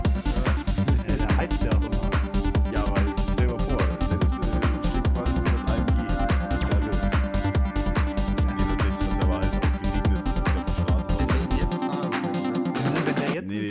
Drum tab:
CC |x---------------|----------------|----------------|----------------|
HH |xxoxx-oxx-oxx-ox|xxoxx-oxx-oxx-ox|xxoxx-oxx-oxx-ox|xxoxx-oxx-oxx-ox|
CP |----x-------x---|----x-------x---|----x-------x---|----x-------x---|
SD |----------------|----------------|----------------|----------------|
BD |o---o---o---o---|o---o---o---o---|o---o---o---o---|o---o---o---o---|

CC |----------------|----------------|----------------|----------------|
HH |xxoxx-oxx-oxx-ox|xxoxx-oxx-oxx-ox|xxoxx-oxx-oxx-ox|xxoxxxoxxxoxxxox|
CP |----x-------x---|----x-------x---|----x-------x---|----x-------x---|
SD |----------------|----------------|----------------|----------oooooo|
BD |o---o---o---o---|o---o---o---o---|o---o---o---o---|----------------|